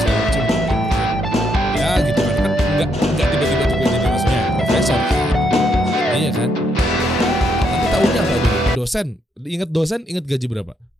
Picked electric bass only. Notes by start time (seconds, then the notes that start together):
0.07 A1
0.29 A1
0.49 A1
0.71 A2
0.92 A1
1.11 G1
1.33 A1
1.55 G1
1.75 G1
1.96 G1
2.17 G1
2.38 G2
2.59 G1
2.80 E1
3.02 F#1
3.23 E1
3.44 E1
3.64 E1
3.86 E1
4.06 E2
4.27 E1
4.48 D2
4.70 C#2
5.11 D2
5.31 D2
5.51 D2
5.74 F#2
6.79 E1
6.99 E1
7.19 E1
7.41 E1
7.62 E1
7.81 E1
8.04 E1
8.24 E1
8.45 E1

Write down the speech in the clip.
segala macam udah bener-bener yang ya gitu kan kan nggak nggak tiba-tiba juga jadi langsung Ya, profesor proses, kan Itu butuh proses Iya kan? Heeh. tapi tahunya apa dulu dosen ingat dosen ingat gaji berapa